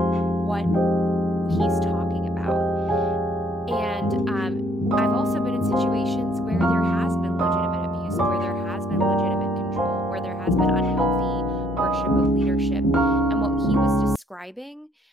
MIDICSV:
0, 0, Header, 1, 2, 480
1, 0, Start_track
1, 0, Tempo, 858369
1, 1390, Tempo, 817439
1, 2357, Time_signature, 5, 2, 24, 8
1, 3310, Tempo, 874636
1, 3790, Tempo, 788436
1, 5710, Tempo, 797872
1, 8110, Tempo, 859599
1, 8324, End_track
2, 0, Start_track
2, 0, Title_t, "Grand piano"
2, 0, Program_c, 0, 0
2, 0, Note_on_c, 0, 41, 30
2, 0, Note_on_c, 0, 56, 25
2, 0, Note_on_c, 0, 63, 25
2, 0, Note_on_c, 0, 65, 25
2, 0, Note_on_c, 0, 67, 26
2, 0, Note_on_c, 0, 72, 44
2, 0, Note_on_c, 0, 77, 44
2, 0, Note_on_c, 0, 80, 44
2, 0, Note_on_c, 0, 84, 59
2, 59, Control_c, 0, 64, 127
2, 353, Note_off_c, 0, 41, 0
2, 362, Note_on_c, 0, 41, 31
2, 368, Note_off_c, 0, 56, 0
2, 376, Note_on_c, 0, 56, 25
2, 381, Note_off_c, 0, 63, 0
2, 389, Note_on_c, 0, 63, 27
2, 394, Note_off_c, 0, 65, 0
2, 402, Note_on_c, 0, 65, 25
2, 407, Note_off_c, 0, 67, 0
2, 407, Note_off_c, 0, 80, 0
2, 408, Note_off_c, 0, 72, 0
2, 409, Note_off_c, 0, 77, 0
2, 414, Note_on_c, 0, 79, 49
2, 421, Note_on_c, 0, 75, 39
2, 425, Note_off_c, 0, 84, 0
2, 426, Note_on_c, 0, 67, 41
2, 426, Note_on_c, 0, 72, 41
2, 830, Note_off_c, 0, 41, 0
2, 839, Note_on_c, 0, 41, 32
2, 845, Note_off_c, 0, 56, 0
2, 853, Note_on_c, 0, 56, 25
2, 861, Note_off_c, 0, 63, 0
2, 870, Note_on_c, 0, 63, 25
2, 877, Note_off_c, 0, 65, 0
2, 882, Note_off_c, 0, 75, 0
2, 884, Note_off_c, 0, 67, 0
2, 885, Note_off_c, 0, 72, 0
2, 885, Note_on_c, 0, 65, 26
2, 892, Note_on_c, 0, 67, 26
2, 893, Note_on_c, 0, 80, 53
2, 901, Note_off_c, 0, 79, 0
2, 902, Note_on_c, 0, 77, 39
2, 903, Note_on_c, 0, 73, 40
2, 904, Note_on_c, 0, 68, 38
2, 1363, Note_off_c, 0, 77, 0
2, 1364, Note_off_c, 0, 68, 0
2, 1364, Note_off_c, 0, 73, 0
2, 1377, Note_off_c, 0, 67, 0
2, 1377, Note_on_c, 0, 79, 53
2, 1381, Note_off_c, 0, 80, 0
2, 1385, Note_on_c, 0, 67, 38
2, 1385, Note_on_c, 0, 75, 42
2, 1388, Note_on_c, 0, 72, 41
2, 1616, Note_off_c, 0, 67, 0
2, 1616, Note_off_c, 0, 75, 0
2, 1618, Note_off_c, 0, 72, 0
2, 1625, Note_on_c, 0, 80, 58
2, 1629, Note_off_c, 0, 79, 0
2, 1633, Note_on_c, 0, 73, 42
2, 1637, Note_on_c, 0, 77, 40
2, 1638, Note_on_c, 0, 68, 42
2, 2094, Note_off_c, 0, 73, 0
2, 2096, Note_off_c, 0, 68, 0
2, 2096, Note_off_c, 0, 77, 0
2, 2101, Note_off_c, 0, 80, 0
2, 2108, Note_on_c, 0, 84, 51
2, 2110, Note_on_c, 0, 80, 41
2, 2111, Note_on_c, 0, 72, 38
2, 2114, Note_on_c, 0, 77, 39
2, 2288, Note_on_c, 0, 44, 34
2, 2295, Note_off_c, 0, 56, 0
2, 2297, Note_off_c, 0, 41, 0
2, 2304, Note_on_c, 0, 56, 26
2, 2313, Note_off_c, 0, 63, 0
2, 2317, Note_on_c, 0, 58, 28
2, 2321, Note_off_c, 0, 65, 0
2, 2332, Note_on_c, 0, 60, 27
2, 2336, Note_off_c, 0, 72, 0
2, 2336, Note_off_c, 0, 80, 0
2, 2338, Note_off_c, 0, 77, 0
2, 2344, Note_on_c, 0, 67, 29
2, 2352, Note_off_c, 0, 84, 0
2, 2368, Control_c, 0, 64, 0
2, 2479, Control_c, 0, 64, 127
2, 2746, Note_off_c, 0, 44, 0
2, 2755, Note_on_c, 0, 44, 34
2, 2768, Note_off_c, 0, 56, 0
2, 2776, Note_off_c, 0, 58, 0
2, 2777, Note_on_c, 0, 56, 27
2, 2785, Note_on_c, 0, 58, 30
2, 2793, Note_off_c, 0, 60, 0
2, 2801, Note_on_c, 0, 60, 30
2, 2805, Note_off_c, 0, 67, 0
2, 2813, Note_on_c, 0, 87, 63
2, 2814, Note_on_c, 0, 67, 29
2, 2822, Note_on_c, 0, 80, 45
2, 2825, Note_on_c, 0, 75, 49
2, 2827, Note_on_c, 0, 84, 45
2, 3213, Note_off_c, 0, 44, 0
2, 3222, Note_on_c, 0, 44, 31
2, 3229, Note_off_c, 0, 56, 0
2, 3237, Note_on_c, 0, 56, 26
2, 3247, Note_off_c, 0, 58, 0
2, 3256, Note_on_c, 0, 58, 26
2, 3257, Note_off_c, 0, 60, 0
2, 3266, Note_on_c, 0, 60, 29
2, 3270, Note_off_c, 0, 67, 0
2, 3279, Note_on_c, 0, 67, 29
2, 3280, Note_off_c, 0, 80, 0
2, 3280, Note_off_c, 0, 84, 0
2, 3282, Note_off_c, 0, 75, 0
2, 3289, Note_on_c, 0, 84, 55
2, 3291, Note_on_c, 0, 80, 44
2, 3292, Note_on_c, 0, 72, 42
2, 3293, Note_on_c, 0, 77, 43
2, 3299, Note_off_c, 0, 87, 0
2, 3726, Note_on_c, 0, 41, 34
2, 3733, Note_off_c, 0, 44, 0
2, 3736, Note_on_c, 0, 55, 28
2, 3740, Note_off_c, 0, 56, 0
2, 3749, Note_off_c, 0, 58, 0
2, 3751, Note_on_c, 0, 57, 27
2, 3754, Note_off_c, 0, 60, 0
2, 3759, Note_off_c, 0, 72, 0
2, 3759, Note_off_c, 0, 77, 0
2, 3759, Note_off_c, 0, 80, 0
2, 3760, Note_off_c, 0, 67, 0
2, 3766, Note_on_c, 0, 60, 28
2, 3778, Note_on_c, 0, 89, 62
2, 3779, Note_on_c, 0, 65, 27
2, 3780, Note_off_c, 0, 84, 0
2, 3785, Note_on_c, 0, 85, 49
2, 3788, Note_on_c, 0, 82, 47
2, 3790, Note_on_c, 0, 77, 46
2, 3797, Control_c, 0, 64, 0
2, 3913, Control_c, 0, 64, 127
2, 4245, Note_off_c, 0, 85, 0
2, 4246, Note_off_c, 0, 82, 0
2, 4247, Note_off_c, 0, 77, 0
2, 4254, Note_on_c, 0, 87, 62
2, 4262, Note_on_c, 0, 75, 45
2, 4265, Note_off_c, 0, 89, 0
2, 4265, Note_on_c, 0, 81, 49
2, 4265, Note_on_c, 0, 84, 47
2, 4673, Note_on_c, 0, 43, 34
2, 4683, Note_off_c, 0, 55, 0
2, 4685, Note_off_c, 0, 41, 0
2, 4692, Note_on_c, 0, 55, 30
2, 4699, Note_off_c, 0, 57, 0
2, 4706, Note_on_c, 0, 58, 30
2, 4707, Note_off_c, 0, 60, 0
2, 4712, Note_off_c, 0, 65, 0
2, 4716, Note_off_c, 0, 75, 0
2, 4717, Note_off_c, 0, 81, 0
2, 4717, Note_off_c, 0, 84, 0
2, 4721, Note_on_c, 0, 65, 28
2, 4736, Note_off_c, 0, 87, 0
2, 4741, Note_on_c, 0, 74, 48
2, 4741, Note_on_c, 0, 86, 68
2, 4745, Note_on_c, 0, 84, 46
2, 4746, Note_on_c, 0, 80, 51
2, 4756, Control_c, 0, 64, 0
2, 4851, Control_c, 0, 64, 127
2, 5166, Note_off_c, 0, 43, 0
2, 5175, Note_on_c, 0, 43, 38
2, 5179, Note_off_c, 0, 55, 0
2, 5188, Note_on_c, 0, 55, 31
2, 5194, Note_off_c, 0, 58, 0
2, 5203, Note_off_c, 0, 65, 0
2, 5203, Note_off_c, 0, 74, 0
2, 5203, Note_on_c, 0, 58, 30
2, 5205, Note_off_c, 0, 84, 0
2, 5206, Note_off_c, 0, 80, 0
2, 5215, Note_on_c, 0, 65, 29
2, 5228, Note_off_c, 0, 86, 0
2, 5235, Note_on_c, 0, 82, 62
2, 5236, Note_on_c, 0, 74, 47
2, 5240, Note_on_c, 0, 70, 43
2, 5243, Note_on_c, 0, 79, 46
2, 5689, Note_off_c, 0, 74, 0
2, 5691, Note_off_c, 0, 70, 0
2, 5693, Note_off_c, 0, 79, 0
2, 5697, Note_on_c, 0, 84, 59
2, 5707, Note_on_c, 0, 77, 42
2, 5708, Note_on_c, 0, 72, 44
2, 5709, Note_on_c, 0, 80, 46
2, 5713, Note_off_c, 0, 82, 0
2, 6124, Note_on_c, 0, 35, 34
2, 6144, Note_on_c, 0, 54, 30
2, 6149, Note_off_c, 0, 43, 0
2, 6155, Note_off_c, 0, 55, 0
2, 6159, Note_on_c, 0, 59, 30
2, 6163, Note_off_c, 0, 58, 0
2, 6168, Note_off_c, 0, 65, 0
2, 6173, Note_on_c, 0, 61, 30
2, 6174, Note_off_c, 0, 77, 0
2, 6175, Note_off_c, 0, 72, 0
2, 6175, Note_off_c, 0, 80, 0
2, 6186, Note_on_c, 0, 63, 30
2, 6191, Note_on_c, 0, 82, 59
2, 6193, Note_off_c, 0, 84, 0
2, 6197, Note_on_c, 0, 78, 46
2, 6200, Note_on_c, 0, 70, 45
2, 6200, Note_on_c, 0, 75, 45
2, 6210, Control_c, 0, 64, 0
2, 6320, Control_c, 0, 64, 127
2, 6423, Note_off_c, 0, 78, 0
2, 6425, Note_off_c, 0, 70, 0
2, 6425, Note_off_c, 0, 75, 0
2, 6426, Note_on_c, 0, 83, 63
2, 6434, Note_on_c, 0, 71, 46
2, 6435, Note_on_c, 0, 77, 45
2, 6437, Note_off_c, 0, 82, 0
2, 6438, Note_on_c, 0, 80, 46
2, 6896, Note_off_c, 0, 71, 0
2, 6896, Note_off_c, 0, 77, 0
2, 6898, Note_off_c, 0, 80, 0
2, 6899, Note_off_c, 0, 83, 0
2, 6904, Note_on_c, 0, 87, 55
2, 6908, Note_on_c, 0, 83, 44
2, 6911, Note_on_c, 0, 75, 46
2, 6913, Note_on_c, 0, 80, 46
2, 7081, Note_on_c, 0, 37, 36
2, 7095, Note_on_c, 0, 49, 28
2, 7099, Note_off_c, 0, 35, 0
2, 7109, Note_off_c, 0, 54, 0
2, 7112, Note_on_c, 0, 56, 31
2, 7116, Note_off_c, 0, 61, 0
2, 7117, Note_off_c, 0, 59, 0
2, 7125, Note_on_c, 0, 61, 30
2, 7128, Note_off_c, 0, 63, 0
2, 7136, Note_off_c, 0, 83, 0
2, 7137, Note_on_c, 0, 63, 31
2, 7138, Note_off_c, 0, 75, 0
2, 7139, Note_off_c, 0, 80, 0
2, 7151, Note_off_c, 0, 87, 0
2, 7172, Control_c, 0, 64, 0
2, 7275, Control_c, 0, 64, 127
2, 7540, Note_off_c, 0, 37, 0
2, 7549, Note_on_c, 0, 37, 38
2, 7554, Note_off_c, 0, 49, 0
2, 7563, Note_on_c, 0, 49, 32
2, 7572, Note_off_c, 0, 56, 0
2, 7581, Note_off_c, 0, 61, 0
2, 7581, Note_on_c, 0, 56, 31
2, 7590, Note_on_c, 0, 61, 30
2, 7598, Note_off_c, 0, 63, 0
2, 7607, Note_on_c, 0, 63, 31
2, 7609, Note_on_c, 0, 89, 67
2, 7622, Note_on_c, 0, 77, 50
2, 7622, Note_on_c, 0, 82, 51
2, 7622, Note_on_c, 0, 85, 50
2, 8023, Note_off_c, 0, 37, 0
2, 8032, Note_on_c, 0, 37, 36
2, 8039, Note_off_c, 0, 49, 0
2, 8048, Note_on_c, 0, 49, 28
2, 8051, Note_off_c, 0, 56, 0
2, 8060, Note_on_c, 0, 56, 29
2, 8071, Note_off_c, 0, 61, 0
2, 8078, Note_off_c, 0, 77, 0
2, 8078, Note_off_c, 0, 82, 0
2, 8078, Note_off_c, 0, 85, 0
2, 8080, Note_off_c, 0, 63, 0
2, 8080, Note_on_c, 0, 61, 28
2, 8089, Note_on_c, 0, 63, 29
2, 8090, Note_on_c, 0, 85, 57
2, 8096, Note_off_c, 0, 89, 0
2, 8100, Note_on_c, 0, 73, 43
2, 8101, Note_on_c, 0, 79, 44
2, 8105, Note_on_c, 0, 82, 45
2, 8324, Note_off_c, 0, 37, 0
2, 8324, Note_off_c, 0, 49, 0
2, 8324, Note_off_c, 0, 56, 0
2, 8324, Note_off_c, 0, 61, 0
2, 8324, Note_off_c, 0, 63, 0
2, 8324, Note_off_c, 0, 73, 0
2, 8324, Note_off_c, 0, 79, 0
2, 8324, Note_off_c, 0, 82, 0
2, 8324, Note_off_c, 0, 85, 0
2, 8324, End_track
0, 0, End_of_file